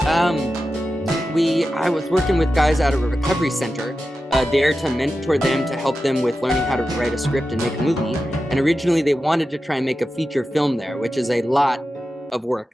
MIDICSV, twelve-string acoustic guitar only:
0, 0, Header, 1, 2, 480
1, 0, Start_track
1, 0, Key_signature, 2, "major"
1, 0, Tempo, 723764
1, 7, Time_signature, 6, 3, 24, 8
1, 8158, End_track
2, 0, Start_track
2, 0, Title_t, "Twelve-string acoustic guitar"
2, 0, Program_c, 0, 25
2, 6, Note_on_c, 0, 50, 74
2, 11, Note_on_c, 0, 54, 76
2, 13, Note_on_c, 0, 57, 75
2, 18, Note_on_c, 0, 66, 71
2, 18, Note_on_c, 0, 73, 75
2, 471, Note_off_c, 0, 57, 0
2, 479, Note_on_c, 0, 57, 54
2, 485, Note_off_c, 0, 50, 0
2, 489, Note_on_c, 0, 62, 56
2, 491, Note_off_c, 0, 66, 0
2, 494, Note_on_c, 0, 66, 54
2, 499, Note_off_c, 0, 73, 0
2, 501, Note_on_c, 0, 73, 59
2, 715, Note_off_c, 0, 73, 0
2, 720, Note_off_c, 0, 66, 0
2, 722, Note_off_c, 0, 57, 0
2, 723, Note_on_c, 0, 73, 63
2, 727, Note_off_c, 0, 62, 0
2, 728, Note_on_c, 0, 66, 64
2, 733, Note_off_c, 0, 54, 0
2, 734, Note_on_c, 0, 57, 59
2, 735, Note_on_c, 0, 54, 54
2, 739, Note_on_c, 0, 50, 50
2, 1192, Note_off_c, 0, 73, 0
2, 1200, Note_on_c, 0, 73, 53
2, 1201, Note_off_c, 0, 66, 0
2, 1208, Note_off_c, 0, 57, 0
2, 1209, Note_off_c, 0, 54, 0
2, 1209, Note_on_c, 0, 66, 47
2, 1211, Note_off_c, 0, 50, 0
2, 1215, Note_on_c, 0, 62, 46
2, 1219, Note_on_c, 0, 57, 40
2, 1437, Note_off_c, 0, 62, 0
2, 1439, Note_off_c, 0, 57, 0
2, 1439, Note_off_c, 0, 66, 0
2, 1440, Note_on_c, 0, 47, 77
2, 1441, Note_off_c, 0, 73, 0
2, 1441, Note_on_c, 0, 59, 75
2, 1445, Note_on_c, 0, 62, 74
2, 1447, Note_on_c, 0, 66, 80
2, 1454, Note_on_c, 0, 73, 79
2, 1912, Note_off_c, 0, 59, 0
2, 1915, Note_on_c, 0, 59, 56
2, 1920, Note_off_c, 0, 47, 0
2, 1920, Note_off_c, 0, 62, 0
2, 1921, Note_off_c, 0, 66, 0
2, 1922, Note_on_c, 0, 62, 56
2, 1927, Note_off_c, 0, 73, 0
2, 1929, Note_on_c, 0, 66, 57
2, 1936, Note_on_c, 0, 73, 65
2, 2147, Note_off_c, 0, 73, 0
2, 2151, Note_off_c, 0, 66, 0
2, 2154, Note_on_c, 0, 73, 64
2, 2158, Note_off_c, 0, 59, 0
2, 2159, Note_on_c, 0, 66, 67
2, 2162, Note_off_c, 0, 62, 0
2, 2165, Note_on_c, 0, 59, 55
2, 2169, Note_on_c, 0, 47, 54
2, 2630, Note_off_c, 0, 73, 0
2, 2638, Note_on_c, 0, 73, 47
2, 2639, Note_off_c, 0, 66, 0
2, 2642, Note_off_c, 0, 59, 0
2, 2644, Note_off_c, 0, 47, 0
2, 2647, Note_on_c, 0, 66, 45
2, 2659, Note_on_c, 0, 62, 44
2, 2879, Note_off_c, 0, 73, 0
2, 2879, Note_on_c, 0, 52, 78
2, 2881, Note_off_c, 0, 62, 0
2, 2883, Note_off_c, 0, 66, 0
2, 2883, Note_on_c, 0, 59, 75
2, 2889, Note_on_c, 0, 62, 77
2, 2892, Note_on_c, 0, 67, 78
2, 2892, Note_on_c, 0, 74, 89
2, 3351, Note_off_c, 0, 59, 0
2, 3359, Note_off_c, 0, 52, 0
2, 3359, Note_on_c, 0, 59, 53
2, 3363, Note_off_c, 0, 62, 0
2, 3365, Note_off_c, 0, 67, 0
2, 3365, Note_on_c, 0, 62, 56
2, 3373, Note_on_c, 0, 67, 58
2, 3375, Note_off_c, 0, 74, 0
2, 3378, Note_on_c, 0, 74, 61
2, 3591, Note_off_c, 0, 67, 0
2, 3591, Note_off_c, 0, 74, 0
2, 3596, Note_off_c, 0, 62, 0
2, 3599, Note_off_c, 0, 59, 0
2, 3599, Note_on_c, 0, 67, 57
2, 3599, Note_on_c, 0, 74, 65
2, 3604, Note_on_c, 0, 62, 63
2, 3608, Note_on_c, 0, 59, 60
2, 3610, Note_on_c, 0, 52, 55
2, 4073, Note_off_c, 0, 74, 0
2, 4076, Note_on_c, 0, 74, 49
2, 4079, Note_off_c, 0, 67, 0
2, 4084, Note_off_c, 0, 59, 0
2, 4085, Note_off_c, 0, 52, 0
2, 4086, Note_on_c, 0, 67, 44
2, 4093, Note_off_c, 0, 62, 0
2, 4095, Note_on_c, 0, 62, 41
2, 4315, Note_on_c, 0, 50, 78
2, 4316, Note_off_c, 0, 62, 0
2, 4318, Note_off_c, 0, 74, 0
2, 4320, Note_on_c, 0, 54, 69
2, 4323, Note_off_c, 0, 67, 0
2, 4324, Note_on_c, 0, 57, 78
2, 4324, Note_on_c, 0, 62, 80
2, 4326, Note_on_c, 0, 66, 77
2, 4327, Note_on_c, 0, 73, 85
2, 4793, Note_off_c, 0, 57, 0
2, 4797, Note_off_c, 0, 50, 0
2, 4800, Note_off_c, 0, 54, 0
2, 4801, Note_on_c, 0, 57, 52
2, 4802, Note_off_c, 0, 62, 0
2, 4803, Note_off_c, 0, 66, 0
2, 4804, Note_off_c, 0, 73, 0
2, 4809, Note_on_c, 0, 62, 58
2, 4813, Note_on_c, 0, 66, 59
2, 4822, Note_on_c, 0, 73, 60
2, 5036, Note_off_c, 0, 73, 0
2, 5040, Note_off_c, 0, 57, 0
2, 5040, Note_off_c, 0, 66, 0
2, 5044, Note_off_c, 0, 62, 0
2, 5044, Note_on_c, 0, 73, 72
2, 5048, Note_on_c, 0, 66, 70
2, 5052, Note_on_c, 0, 57, 63
2, 5054, Note_on_c, 0, 54, 58
2, 5056, Note_on_c, 0, 50, 55
2, 5507, Note_off_c, 0, 73, 0
2, 5515, Note_off_c, 0, 66, 0
2, 5515, Note_on_c, 0, 73, 50
2, 5523, Note_on_c, 0, 66, 50
2, 5527, Note_off_c, 0, 54, 0
2, 5527, Note_off_c, 0, 57, 0
2, 5527, Note_on_c, 0, 62, 47
2, 5529, Note_off_c, 0, 50, 0
2, 5534, Note_on_c, 0, 57, 44
2, 5758, Note_off_c, 0, 73, 0
2, 5762, Note_off_c, 0, 66, 0
2, 5764, Note_off_c, 0, 62, 0
2, 5767, Note_off_c, 0, 57, 0
2, 8158, End_track
0, 0, End_of_file